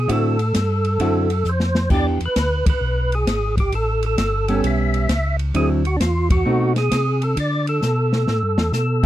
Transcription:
Already playing: tonewheel organ G#4
0.08 tonewheel organ A2, hollow-body jazz guitar D3 C4 E4 F#4, kick, ride
0.12 tonewheel organ A4
0.39 ride
0.54 tonewheel organ G2, kick, snare, hi-hat pedal, ride
0.85 ride
0.99 tonewheel organ F#2, hollow-body jazz guitar D3 C4 E4 F#4, kick, ride
1.30 ride
1.45 tonewheel organ F2, hi-hat pedal
1.49 tonewheel organ C5
1.60 snare
1.75 snare
1.90 tonewheel organ E2, hollow-body jazz guitar E3 B3 D4 G4, kick, crash
1.94 tonewheel organ D5
2.20 tonewheel organ E2, ride
2.26 tonewheel organ B4
2.36 tonewheel organ D2, kick, snare, hi-hat pedal, ride
2.66 tonewheel organ D2 B4, kick, ride
2.81 tonewheel organ B1
3.12 tonewheel organ G#4, ride
3.27 tonewheel organ G#1, kick, snare, hi-hat pedal, ride
3.57 tonewheel organ G4, kick, ride
3.72 tonewheel organ A1 A4, kick, ride
4.03 tonewheel organ A4, ride
4.18 tonewheel organ G1, kick, snare, hi-hat pedal, ride
4.48 hollow-body jazz guitar G3 B3 C#4, ride
4.64 tonewheel organ B1 E5, kick, ride
4.94 ride
5.09 tonewheel organ C#2, kick, snare, hi-hat pedal, ride
5.39 ride
5.54 tonewheel organ D2 G#4, hollow-body jazz guitar D3 F#3 C4 E4, kick, ride
5.85 tonewheel organ F#4, ride
5.96 tonewheel organ E2 D4, kick
6.00 tonewheel organ F4, snare, hi-hat pedal, ride
6.30 tonewheel organ F#4, kick, ride
6.45 tonewheel organ B2, hollow-body jazz guitar A3 C4 D#4
6.76 tonewheel organ G#4, snare, ride
6.91 tonewheel organ C3, kick, snare, hi-hat pedal, ride
7.22 tonewheel organ A4, ride
7.37 tonewheel organ D3 D5, kick, ride
7.67 tonewheel organ A4, ride
7.82 tonewheel organ B2, snare, hi-hat pedal
8.13 snare
8.28 tonewheel organ A2, snare
8.43 tonewheel organ G2
8.58 tonewheel organ E2, snare
8.72 tonewheel organ B2 A4, snare, hi-hat pedal

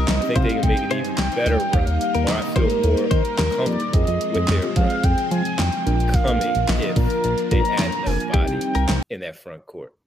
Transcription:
Already playing: string machine G3 C4 D#4, clean electric guitar A#4, soft synth lead D#5
0.08 analog synth bass C2, snare, clap, closed hi-hat
0.22 synth keys C4 D#4 G4, closed hi-hat
0.36 analog synth bass C3, synth keys C4 D#4 G4, clean electric guitar C5, soft synth lead F5, kick, closed hi-hat
0.49 closed hi-hat
0.63 analog synth bass C2, soft synth lead G5, kick, closed hi-hat
0.77 closed hi-hat
0.91 analog synth bass C3, clean electric guitar C5, soft synth lead G#5, closed hi-hat
1.05 closed hi-hat
1.18 analog synth bass C2, soft synth lead G5, snare, clap, closed hi-hat
1.32 closed hi-hat
1.46 analog synth bass D2, closed hi-hat
1.60 closed hi-hat
1.73 analog synth bass D#2, string machine A#3, synth keys A#3 D#4 G4, clean electric guitar G4, soft synth lead F5, kick, closed hi-hat
1.87 analog synth bass D#2, closed hi-hat
2.01 closed hi-hat
2.15 analog synth bass D#2, clean electric guitar A#4, closed hi-hat
2.28 analog synth bass D#2, soft synth lead D#5, snare, clap, closed hi-hat
2.42 closed hi-hat
2.56 analog synth bass D#3, synth keys A#3 D#4 G4, soft synth lead A#4, clean electric guitar C5, kick, closed hi-hat
2.70 closed hi-hat
2.84 analog synth bass D#2, closed hi-hat
2.97 closed hi-hat
3.11 analog synth bass D#3, soft synth lead A#4, clean electric guitar C5, kick, closed hi-hat
3.25 closed hi-hat
3.38 analog synth bass D#2, clean electric guitar A#4, snare, clap, closed hi-hat
3.52 closed hi-hat
3.66 analog synth bass F2, synth keys A#3 D#4 G4, soft synth lead D5, closed hi-hat
3.80 closed hi-hat
3.93 analog synth bass F2, string machine F3 G#3 C4, synth keys C4 F4 G#4, soft synth lead D#5, kick, closed hi-hat
4.07 analog synth bass F2, closed hi-hat
4.21 closed hi-hat
4.35 analog synth bass F2, closed hi-hat
4.48 analog synth bass F2, snare, clap, closed hi-hat
4.62 synth keys C4 F4 G4, closed hi-hat
4.76 analog synth bass F3, synth keys C4 F4 G#4, soft synth lead F5, kick, closed hi-hat
4.90 closed hi-hat
5.04 analog synth bass F2, soft synth lead G5, kick, closed hi-hat
5.18 closed hi-hat
5.31 analog synth bass F3, soft synth lead G#5, closed hi-hat
5.45 closed hi-hat
5.59 analog synth bass F2, soft synth lead G5, snare, clap, closed hi-hat
5.72 closed hi-hat
5.86 analog synth bass A#1, string machine A#3 D4, synth keys D4 F4 A#4, closed hi-hat
6.00 closed hi-hat
6.14 soft synth lead F5, kick, closed hi-hat
6.28 analog synth bass A#1, closed hi-hat
6.41 closed hi-hat
6.55 analog synth bass A#1, closed hi-hat
6.69 analog synth bass A#1, soft synth lead D#5, snare, clap, closed hi-hat
6.82 closed hi-hat
6.96 analog synth bass A#2, synth keys D4 F4 A#4, soft synth lead A#4, kick, closed hi-hat
7.10 closed hi-hat
7.24 analog synth bass A#1, closed hi-hat
7.38 closed hi-hat
7.51 analog synth bass A#2, soft synth lead A#5, kick, closed hi-hat
7.65 closed hi-hat
7.79 analog synth bass F2, snare, clap, closed hi-hat
7.92 closed hi-hat
8.06 analog synth bass F1, synth keys D4 F4 A#4, soft synth lead G#5, open hi-hat
8.20 closed hi-hat
8.33 analog synth bass C2, string machine G3 C4 D#4, synth keys C4 D#4 G4, clean electric guitar G4, soft synth lead G5, kick, closed hi-hat
8.47 analog synth bass C2, closed hi-hat
8.61 closed hi-hat
8.75 analog synth bass C2, clean electric guitar A#4, closed hi-hat
8.89 analog synth bass C2, snare, clap, closed hi-hat

